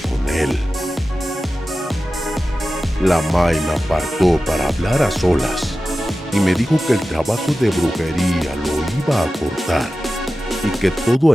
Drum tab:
HH |--o---o---o---o-|--o---o---o---o-|--o---o---o---o-|--o---o---o---o-|
SD |o---o---o---o---|o---o---o---o---|o---o---o---o---|o---o---o---o---|
BD |o---o---o---o---|o---o---o---o---|o---o---o---o---|o---o---o---o---|

HH |-xoxxxoxxxoxxxox|xxoxxxoxxxoxxxox|
SD |o-o-o-o-o-o-o-o-|o-o-o-o-o-o-o-o-|
BD |o---o---o---o---|o---o---o---o---|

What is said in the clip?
con él. La Mai me apartó para hablar a solas y me dijo que el trabajo de brujería lo iba a cortar y que todo